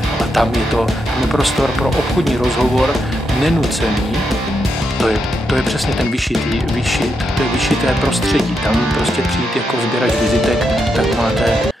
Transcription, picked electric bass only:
0, 0, Header, 1, 2, 480
1, 0, Start_track
1, 0, Key_signature, -1, "minor"
1, 0, Tempo, 341103
1, 781, Time_signature, 4, 2, 24, 8
1, 16475, End_track
2, 0, Start_track
2, 0, Title_t, "Picked electric bass"
2, 0, Program_c, 0, 34
2, 47, Note_on_c, 0, 26, 89
2, 242, Note_off_c, 0, 26, 0
2, 288, Note_on_c, 0, 26, 83
2, 483, Note_off_c, 0, 26, 0
2, 526, Note_on_c, 0, 26, 84
2, 722, Note_off_c, 0, 26, 0
2, 768, Note_on_c, 0, 26, 90
2, 964, Note_off_c, 0, 26, 0
2, 1013, Note_on_c, 0, 26, 91
2, 1207, Note_off_c, 0, 26, 0
2, 1244, Note_on_c, 0, 26, 90
2, 1441, Note_off_c, 0, 26, 0
2, 1496, Note_on_c, 0, 26, 87
2, 1689, Note_off_c, 0, 26, 0
2, 1737, Note_on_c, 0, 28, 88
2, 2120, Note_off_c, 0, 28, 0
2, 2224, Note_on_c, 0, 29, 81
2, 2414, Note_off_c, 0, 29, 0
2, 2460, Note_on_c, 0, 29, 84
2, 2652, Note_off_c, 0, 29, 0
2, 2716, Note_on_c, 0, 26, 98
2, 3092, Note_off_c, 0, 26, 0
2, 3189, Note_on_c, 0, 26, 94
2, 3377, Note_off_c, 0, 26, 0
2, 3425, Note_on_c, 0, 26, 85
2, 3615, Note_off_c, 0, 26, 0
2, 3676, Note_on_c, 0, 26, 84
2, 3862, Note_off_c, 0, 26, 0
2, 3908, Note_on_c, 0, 26, 88
2, 4097, Note_off_c, 0, 26, 0
2, 4155, Note_on_c, 0, 26, 85
2, 4341, Note_off_c, 0, 26, 0
2, 4402, Note_on_c, 0, 26, 85
2, 4586, Note_off_c, 0, 26, 0
2, 4628, Note_on_c, 0, 26, 99
2, 4817, Note_off_c, 0, 26, 0
2, 4873, Note_on_c, 0, 26, 90
2, 5060, Note_off_c, 0, 26, 0
2, 5108, Note_on_c, 0, 26, 87
2, 5297, Note_off_c, 0, 26, 0
2, 5346, Note_on_c, 0, 26, 90
2, 5536, Note_off_c, 0, 26, 0
2, 5586, Note_on_c, 0, 26, 83
2, 6057, Note_on_c, 0, 36, 80
2, 6078, Note_off_c, 0, 26, 0
2, 6250, Note_off_c, 0, 36, 0
2, 6293, Note_on_c, 0, 28, 80
2, 6487, Note_off_c, 0, 28, 0
2, 6538, Note_on_c, 0, 26, 97
2, 6764, Note_off_c, 0, 26, 0
2, 6778, Note_on_c, 0, 36, 104
2, 7004, Note_off_c, 0, 36, 0
2, 7010, Note_on_c, 0, 26, 93
2, 7239, Note_off_c, 0, 26, 0
2, 7267, Note_on_c, 0, 29, 107
2, 7488, Note_off_c, 0, 29, 0
2, 7501, Note_on_c, 0, 26, 86
2, 7722, Note_off_c, 0, 26, 0
2, 7730, Note_on_c, 0, 36, 89
2, 7959, Note_off_c, 0, 36, 0
2, 7991, Note_on_c, 0, 26, 74
2, 8210, Note_off_c, 0, 26, 0
2, 8216, Note_on_c, 0, 31, 81
2, 8442, Note_off_c, 0, 31, 0
2, 8946, Note_on_c, 0, 38, 99
2, 9166, Note_off_c, 0, 38, 0
2, 9177, Note_on_c, 0, 26, 81
2, 9401, Note_off_c, 0, 26, 0
2, 9412, Note_on_c, 0, 26, 86
2, 9639, Note_off_c, 0, 26, 0
2, 9646, Note_on_c, 0, 31, 98
2, 9875, Note_off_c, 0, 31, 0
2, 9895, Note_on_c, 0, 26, 88
2, 10120, Note_off_c, 0, 26, 0
2, 10137, Note_on_c, 0, 29, 89
2, 10361, Note_off_c, 0, 29, 0
2, 10371, Note_on_c, 0, 34, 101
2, 10598, Note_off_c, 0, 34, 0
2, 10607, Note_on_c, 0, 31, 101
2, 10835, Note_off_c, 0, 31, 0
2, 10854, Note_on_c, 0, 34, 107
2, 11079, Note_off_c, 0, 34, 0
2, 11091, Note_on_c, 0, 36, 111
2, 11317, Note_off_c, 0, 36, 0
2, 11334, Note_on_c, 0, 34, 86
2, 11559, Note_off_c, 0, 34, 0
2, 11581, Note_on_c, 0, 43, 99
2, 11803, Note_off_c, 0, 43, 0
2, 11816, Note_on_c, 0, 34, 90
2, 12040, Note_off_c, 0, 34, 0
2, 12061, Note_on_c, 0, 38, 95
2, 12283, Note_off_c, 0, 38, 0
2, 12294, Note_on_c, 0, 38, 102
2, 12742, Note_off_c, 0, 38, 0
2, 12773, Note_on_c, 0, 41, 102
2, 13222, Note_off_c, 0, 41, 0
2, 14204, Note_on_c, 0, 26, 99
2, 14360, Note_off_c, 0, 26, 0
2, 14447, Note_on_c, 0, 26, 94
2, 14602, Note_off_c, 0, 26, 0
2, 14694, Note_on_c, 0, 26, 90
2, 14846, Note_off_c, 0, 26, 0
2, 14929, Note_on_c, 0, 26, 98
2, 15083, Note_off_c, 0, 26, 0
2, 15176, Note_on_c, 0, 26, 100
2, 15328, Note_off_c, 0, 26, 0
2, 15418, Note_on_c, 0, 26, 93
2, 15569, Note_off_c, 0, 26, 0
2, 15650, Note_on_c, 0, 26, 99
2, 15804, Note_off_c, 0, 26, 0
2, 15894, Note_on_c, 0, 36, 90
2, 16046, Note_off_c, 0, 36, 0
2, 16136, Note_on_c, 0, 26, 97
2, 16288, Note_off_c, 0, 26, 0
2, 16382, Note_on_c, 0, 26, 94
2, 16475, Note_off_c, 0, 26, 0
2, 16475, End_track
0, 0, End_of_file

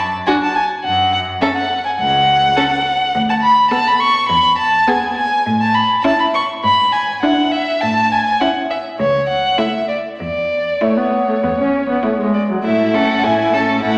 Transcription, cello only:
0, 0, Header, 1, 2, 480
1, 0, Start_track
1, 0, Key_signature, 3, "minor"
1, 0, Tempo, 576923
1, 698, Time_signature, 4, 2, 24, 8
1, 2612, Key_signature, 3, "major"
1, 5024, Tempo, 590551
1, 7904, Tempo, 610998
1, 10304, Tempo, 589391
1, 11391, End_track
2, 0, Start_track
2, 0, Title_t, "Cello"
2, 0, Program_c, 0, 42
2, 0, Note_on_c, 0, 42, 47
2, 146, Note_off_c, 0, 42, 0
2, 707, Note_on_c, 0, 42, 52
2, 1098, Note_off_c, 0, 42, 0
2, 1661, Note_on_c, 0, 37, 52
2, 2057, Note_off_c, 0, 37, 0
2, 2618, Note_on_c, 0, 38, 64
2, 2990, Note_off_c, 0, 38, 0
2, 3573, Note_on_c, 0, 40, 60
2, 3957, Note_off_c, 0, 40, 0
2, 4542, Note_on_c, 0, 45, 68
2, 4926, Note_off_c, 0, 45, 0
2, 5509, Note_on_c, 0, 44, 59
2, 5890, Note_off_c, 0, 44, 0
2, 6476, Note_on_c, 0, 45, 63
2, 6852, Note_off_c, 0, 45, 0
2, 7428, Note_on_c, 0, 37, 51
2, 7806, Note_off_c, 0, 37, 0
2, 8391, Note_on_c, 0, 40, 48
2, 8772, Note_off_c, 0, 40, 0
2, 9355, Note_on_c, 0, 40, 39
2, 9729, Note_off_c, 0, 40, 0
2, 10313, Note_on_c, 0, 45, 42
2, 10737, Note_off_c, 0, 45, 0
2, 10797, Note_on_c, 0, 45, 38
2, 11216, Note_off_c, 0, 45, 0
2, 11274, Note_on_c, 0, 45, 40
2, 11391, Note_off_c, 0, 45, 0
2, 11391, End_track
0, 0, End_of_file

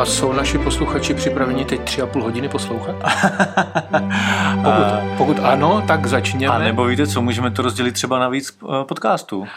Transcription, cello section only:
0, 0, Header, 1, 2, 480
1, 0, Start_track
1, 0, Key_signature, 1, "major"
1, 0, Tempo, 534283
1, 305, Time_signature, 3, 2, 24, 8
1, 788, Tempo, 569801
1, 1748, Tempo, 619835
1, 6913, End_track
2, 0, Start_track
2, 0, Title_t, "Cello section"
2, 0, Program_c, 0, 48
2, 64, Note_on_c, 0, 60, 108
2, 298, Note_on_c, 0, 62, 112
2, 303, Note_off_c, 0, 60, 0
2, 534, Note_on_c, 0, 64, 103
2, 542, Note_off_c, 0, 62, 0
2, 780, Note_on_c, 0, 62, 107
2, 782, Note_off_c, 0, 64, 0
2, 1012, Note_on_c, 0, 60, 100
2, 1015, Note_off_c, 0, 62, 0
2, 1246, Note_off_c, 0, 60, 0
2, 1246, Note_on_c, 0, 59, 100
2, 1484, Note_on_c, 0, 57, 88
2, 1494, Note_off_c, 0, 59, 0
2, 1551, Note_off_c, 0, 57, 0
2, 1736, Note_on_c, 0, 55, 76
2, 2669, Note_off_c, 0, 55, 0
2, 3181, Note_on_c, 0, 55, 106
2, 6037, Note_off_c, 0, 55, 0
2, 6913, End_track
0, 0, End_of_file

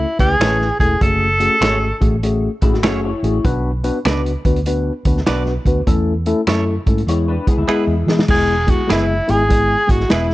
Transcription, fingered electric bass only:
0, 0, Header, 1, 3, 480
1, 0, Start_track
1, 0, Tempo, 605449
1, 806, Time_signature, 4, 2, 24, 8
1, 8197, End_track
2, 0, Start_track
2, 0, Title_t, "Fingered electric bass"
2, 0, Program_c, 0, 33
2, 150, Note_on_c, 0, 37, 79
2, 279, Note_off_c, 0, 37, 0
2, 315, Note_on_c, 0, 33, 78
2, 552, Note_off_c, 0, 33, 0
2, 628, Note_on_c, 0, 28, 84
2, 758, Note_off_c, 0, 28, 0
2, 804, Note_on_c, 0, 30, 96
2, 1164, Note_off_c, 0, 30, 0
2, 1274, Note_on_c, 0, 32, 86
2, 1513, Note_off_c, 0, 32, 0
2, 1598, Note_on_c, 0, 33, 84
2, 1958, Note_off_c, 0, 33, 0
2, 2076, Note_on_c, 0, 33, 83
2, 2238, Note_off_c, 0, 33, 0
2, 2238, Note_on_c, 0, 30, 86
2, 2476, Note_off_c, 0, 30, 0
2, 2559, Note_on_c, 0, 33, 82
2, 2686, Note_off_c, 0, 33, 0
2, 2729, Note_on_c, 0, 35, 102
2, 3089, Note_off_c, 0, 35, 0
2, 3212, Note_on_c, 0, 37, 80
2, 3445, Note_off_c, 0, 37, 0
2, 3527, Note_on_c, 0, 38, 79
2, 3885, Note_off_c, 0, 38, 0
2, 4005, Note_on_c, 0, 38, 86
2, 4131, Note_off_c, 0, 38, 0
2, 4187, Note_on_c, 0, 35, 88
2, 4415, Note_off_c, 0, 35, 0
2, 4480, Note_on_c, 0, 38, 73
2, 4608, Note_off_c, 0, 38, 0
2, 4652, Note_on_c, 0, 40, 92
2, 5012, Note_off_c, 0, 40, 0
2, 5131, Note_on_c, 0, 42, 83
2, 5365, Note_off_c, 0, 42, 0
2, 5441, Note_on_c, 0, 44, 89
2, 5568, Note_off_c, 0, 44, 0
2, 5605, Note_on_c, 0, 40, 90
2, 5841, Note_off_c, 0, 40, 0
2, 6005, Note_on_c, 0, 38, 81
2, 6069, Note_off_c, 0, 38, 0
2, 6241, Note_on_c, 0, 40, 83
2, 6361, Note_off_c, 0, 40, 0
2, 6393, Note_on_c, 0, 52, 87
2, 6523, Note_off_c, 0, 52, 0
2, 6565, Note_on_c, 0, 28, 101
2, 6927, Note_off_c, 0, 28, 0
2, 7053, Note_on_c, 0, 30, 87
2, 7285, Note_off_c, 0, 30, 0
2, 7368, Note_on_c, 0, 32, 85
2, 7724, Note_off_c, 0, 32, 0
2, 7842, Note_on_c, 0, 32, 77
2, 7967, Note_off_c, 0, 32, 0
2, 8012, Note_on_c, 0, 28, 84
2, 8197, Note_off_c, 0, 28, 0
2, 8197, End_track
3, 0, Start_track
3, 0, Title_t, "Muted fingered electric bass strokes"
3, 5925, Note_on_c, 9, 29, 42
3, 6005, Note_off_c, 9, 29, 0
3, 6089, Note_on_c, 9, 29, 41
3, 6168, Note_off_c, 9, 29, 0
3, 8197, End_track
0, 0, End_of_file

